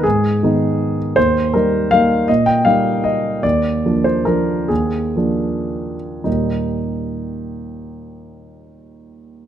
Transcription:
grand piano
0.03 G#2 G#4
0.43 D#3 B3 D#4
1.16 D#2 C5
1.54 G3 A#3 D#4 A#4
1.91 G3 A#3 D#4 F5
2.28 A#2 D#5
2.46 G5
2.65 G3 A#3 D#4 F5
3.04 D#5
3.43 D#2 D5
3.86 F3 A#3 D4
4.04 C5
4.25 F3 A#3 D4 A#4
4.68 D#2 G#4
5.16 F3 A#3 D4
6.24 D#2 A#2 G3 A#3 D#4

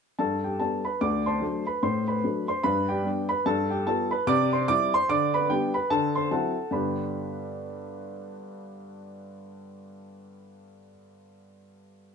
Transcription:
upright piano
0.19 G2 A4 A5
0.44 G4 G5
0.60 G3 B3 D4 A4 A5
0.85 B4 B5
1.01 D2 D5 D6
1.26 C5 A5 C6
1.41 F#3 A3 D4
1.67 B4 B5
1.83 A2 C5 C6
2.08 B4 B5
2.24 F#3 A3 D4
2.48 C5 C6
2.63 G2 B4 B5
2.89 G4 D5 G5
3.05 G3 B3 D4
3.29 B4 B5
3.46 G2 A4 A5
3.70 G4 G5
3.87 G3 B3 F4 A4 A5
4.11 B4 B5
4.27 C3 D5 D6
4.53 C5 C6
4.68 G3 C4 E4 D5 D6
4.94 C5 C6
5.09 D3 D5 D6
5.34 B4 B5
5.50 G3 B3 D4 G4 G5
5.74 B4 B5
5.90 D3 A4 A5
6.15 C5 C6
6.31 F#3 C4 E4 A4 F#5 A5
6.71 G2 D3 B3 D4 G4 B4 B5

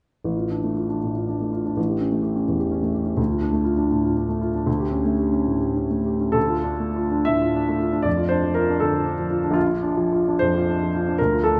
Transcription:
grand piano
0.24 A1
0.37 F4
0.51 D4
0.64 A3
0.76 F4
0.89 D4
1.03 A2
1.16 F4
1.28 D4
1.41 A3
1.53 F4
1.65 D4
1.77 A1
1.89 G4
2.01 C#4
2.12 A3
2.23 G4
2.36 C#4
2.48 E2
2.59 G4
2.71 C#4
2.82 A3
2.94 G4
3.05 C#4
3.17 D2
3.30 F4
3.41 D4
3.52 A3
3.64 F4
3.77 D4
3.91 A2
4.04 F4
4.17 D4
4.29 A3
4.41 F4
4.55 D4
4.66 D2
4.80 G4
4.92 C#4
5.05 A3
5.19 G4
5.32 C#4
5.46 A2
5.60 G4
5.75 C#4
5.90 A3
6.06 G4
6.20 C#4
6.32 D2 A4
6.48 F4
6.64 D4
6.80 A3
6.96 F4
7.11 D4
7.25 A2 E5
7.42 F4
7.55 D4
7.69 A3
7.80 F4
7.93 D4
8.02 F2 D5
8.17 F4
8.29 D4 C5
8.44 F3
8.54 F4 A#4
8.70 D4
8.80 D3 A4
8.94 F4
9.06 D4
9.19 F3
9.31 F4
9.44 D4
9.51 A#1 F4
9.67 F4
9.83 D4
9.97 F3
10.12 F4
10.28 D4
10.39 F2 C5
10.56 F4
10.69 D4
10.83 F3
10.95 F4
11.08 D4
11.18 D2 A#4
11.33 F4
11.43 D4 A4

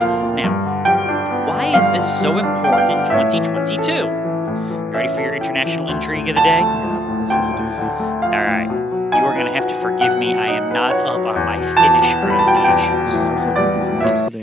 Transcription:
upright piano
Already playing: D2 A#2 D3 A#3 G5 A5
0.00 F3 F5
0.22 A#2
0.44 G2
0.65 D3
0.85 G3 G5
1.09 D4
1.30 B3
1.53 D3
1.74 G2 F5
1.98 D3
2.20 G3
2.43 D4
2.64 B3 G5
2.73 F5
2.78 G5
2.89 D3
3.10 A2 C#5 E5
3.33 E3
3.56 C#4
3.78 A4
4.01 E4
4.25 E3
4.47 A2
4.70 E3
4.94 C#4 E5
5.17 A4
5.41 E4 G5
5.65 E3
5.89 D2
6.13 A2
6.36 D3 A5
6.60 A3
6.84 F3
7.08 A2
7.30 D2 G5
7.54 A2
7.78 D3
8.00 A3
8.22 F3 F5
8.47 A2
8.70 B2
8.91 F#3
9.12 D#4 G#5
9.36 B4
9.59 F#4
9.82 F#3
10.01 B2 F#5
10.26 F#3
10.48 D#4
10.71 B4
10.90 F#4 C#5
11.14 F#3
11.36 E2
11.57 B2
11.77 E3 A5
12.01 B3
12.23 G3
12.30 B5
12.39 A5
12.45 B2 G5
12.56 A5
12.64 E2 G5
12.90 B2
13.13 E3
13.36 B3
13.56 G3 D5
13.80 B2
14.00 A2 C#5 E5

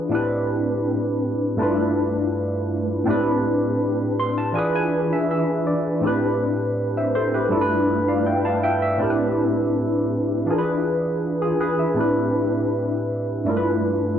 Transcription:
tine electric piano
Already playing: E3 D4 F4 G#4 B4
0.09 A2 B3 D4 E4
0.14 C4 G4 B4
1.57 G2 A3 D4
1.61 E4 F4 B4
3.04 A2 C4 D4
3.08 E4 G4 B4
4.20 C6
4.38 A5
4.53 E3 D4 F4 G#5
4.57 G#4 B4
4.75 G#5
5.13 E5
5.31 E5
5.67 D5
6.01 A2 C4 D4 E4
6.06 G4 B4
6.97 C5 E5
7.15 A4 C5
7.34 G4 B4
7.49 G2 A3 D4 E4
7.53 F4 A4
7.61 B4
8.08 D5 F5
8.26 E5 G5
8.45 F5 A5
8.63 E5 G5
8.82 E5
8.98 A2 C4 D4 E4
9.02 G4 A#4
9.10 B4
10.46 E3 D4 F4
10.50 G#4 A#4
10.58 B4
11.42 F4 G#4
11.60 G#4 B4
11.79 E5
11.94 A2 C4 D4 E4
11.99 G4 B4
13.44 G2 A3 D4 E4
13.49 F4 A#4
13.57 B4

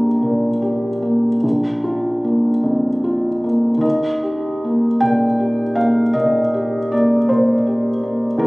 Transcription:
felt piano
Already playing: A#1 A#3 G4 A#4
0.22 A#2
0.62 G4
1.02 A#3
1.43 A#1
1.84 F4
2.24 A#3
2.63 F2
3.04 F4
3.44 A#3
3.77 D#2 D#5
4.23 G4
4.64 A#3
5.00 A#2 G5
5.40 G4
5.75 A#3 F5
6.13 A#2 D#5
6.54 G4
6.92 A#3 D5
7.29 A#2 C5
7.67 G4
8.03 A#3
8.38 E2 A#4

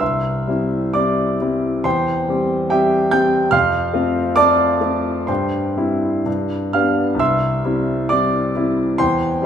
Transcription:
grand piano
0.00 C2 E5 C6 E6
0.48 G3 C4 E4
0.94 G3 C4 E4 D5 D6
1.41 G3 C4 E4
1.84 E2 C5 G5 C6
2.28 G3 C4 G4
2.70 G3 C4 G4 E5 G5
3.11 G3 C4 G4 G5 G6
3.51 F2 F5 C6 F6
3.94 A3 C4 F4
4.36 A3 C4 F4 D5 A5 D6
4.81 A3 C4 F4
5.27 G2 C5 G5 C6
5.77 G3 C4 E4
6.26 G2
6.73 G3 B3 D4 F5 F6
7.15 C2
7.19 E5 C6 E6
7.65 G3 C4 E4
8.09 G3 C4 E4 D5 D6
8.55 G3 C4 E4
8.98 E2 C5 G5 C6
9.42 G3

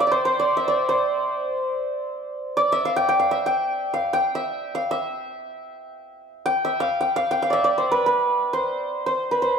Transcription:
santur
Already playing: E5 G5
0.00 D5
0.07 D5
0.12 C5
0.25 C5
0.39 D5
0.57 E5
0.68 D5
0.89 C5
2.57 D5
2.72 E5
2.85 F5
2.96 G5
3.09 G5
3.19 F5
3.31 E5
3.46 G5
3.94 F5
4.13 G5
4.35 E5
4.75 F5
4.91 E5
6.46 G5
6.65 E5
6.80 F5
7.01 G5
7.16 F5
7.31 G5
7.42 F5
7.50 D5 E5
7.64 D5
7.78 C5
7.92 B4
8.06 B4
8.53 C5
9.06 C5
9.31 B4
9.42 C5

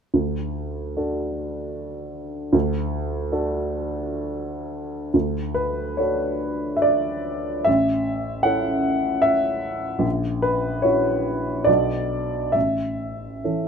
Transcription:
upright piano
0.14 D2
0.97 D4 F#4 A4
2.53 D2
3.32 D4 F#4 A4
5.14 D2
5.54 B4
5.97 D4 F#4 A4 C#5
6.77 E5
6.82 D5
7.64 A1 E5
8.43 C#4 E4 A4 F#5
9.22 E5
9.99 A#1
10.42 B4
10.82 C#4 E4 F#4 C#5
11.64 B1 B3 D4 F#4 D5
12.52 A1 E5
13.44 E3 C#4 A4

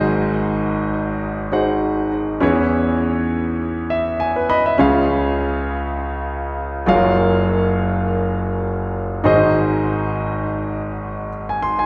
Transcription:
grand piano
Already playing: G#1 G#2 D#4 F#4 G#4 C5 D#5
1.52 D#4 F#4 G#4 C5 F#5
2.40 E2 E3 C#4 E4 G#4 B4 C#5
3.90 E5
4.20 G#5
4.36 B4
4.50 D#5 B5
4.66 E5
4.78 C#2 C#3 C#4 F4 G#4 C#5 F5
6.86 F#1 F#2 F4 F#4 G#4 C#5 F5
6.94 A#4
9.24 G#1 G#2 D#4 F#4 G#4 C5 D#5
11.49 G#5
11.62 C6
11.79 G#5

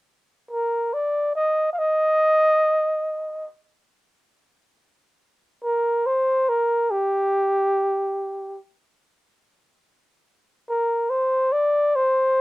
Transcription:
flugelhorn
0.51 A#4
0.94 D5
1.35 D#5
1.73 F5
1.79 D#5
5.64 A#4
6.06 C5
6.49 A#4
6.91 G4
10.70 A#4
11.10 C5
11.52 D5
11.96 C5

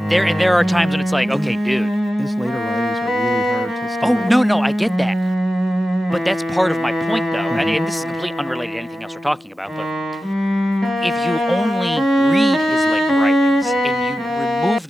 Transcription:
cello
Already playing: G#2 D#3
0.57 F#3
1.22 G#3
2.47 A#3
3.08 B3
3.68 A#3
4.28 G#3
4.90 F#3
6.10 E3
9.67 D#3
10.25 G3
10.83 A#3
11.97 C#4
12.53 D#4
13.09 C#4
13.65 B3
14.22 A#3

